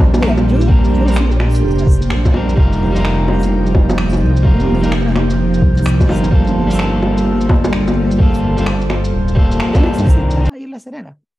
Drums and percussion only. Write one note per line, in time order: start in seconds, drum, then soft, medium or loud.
0.14 low bongo medium
0.14 shaker medium
0.23 finger snap loud
0.37 low bongo medium
0.37 shaker soft
0.61 shaker medium
0.70 kick loud
0.84 shaker soft
1.08 shaker medium
1.16 finger snap loud
1.31 shaker soft
1.40 finger snap medium
1.40 low bongo medium
1.55 shaker medium
1.79 shaker soft
1.87 kick loud
2.02 shaker medium
2.10 finger snap loud
2.25 kick loud
2.25 low bongo soft
2.25 shaker soft
2.34 low bongo soft
2.49 shaker medium
2.57 kick loud
2.73 shaker soft
2.96 shaker medium
3.05 finger snap loud
3.28 low bongo medium
3.43 shaker medium
3.66 shaker soft
3.75 kick loud
3.75 low bongo medium
3.90 low bongo medium
3.90 shaker medium
3.98 finger snap loud
4.13 low bongo medium
4.13 shaker soft
4.36 shaker medium
4.45 kick loud
4.60 shaker soft
4.83 shaker medium
4.92 finger snap loud
5.16 finger snap medium
5.16 low bongo medium
5.30 shaker medium
5.54 shaker soft
5.62 kick loud
5.77 shaker medium
5.86 finger snap loud
6.00 kick loud
6.00 low bongo medium
6.00 shaker soft
6.09 low bongo medium
6.24 shaker medium
6.32 kick loud
6.47 shaker soft
6.71 shaker medium
6.79 finger snap loud
7.03 low bongo medium
7.18 shaker medium
7.41 shaker soft
7.49 kick loud
7.49 low bongo medium
7.64 low bongo medium
7.64 shaker medium
7.73 finger snap loud
7.88 low bongo medium
7.88 shaker soft
8.11 shaker medium
8.20 kick loud
8.34 shaker soft
8.58 shaker medium
8.66 finger snap loud
8.81 shaker soft
8.90 finger snap medium
8.90 low bongo medium
9.05 shaker medium
9.28 shaker soft
9.37 kick loud
9.51 shaker medium
9.60 finger snap loud
9.75 kick loud
9.75 low bongo medium
9.75 shaker soft
9.83 low bongo medium
9.98 shaker medium
10.07 kick loud
10.30 shaker medium
10.45 shaker soft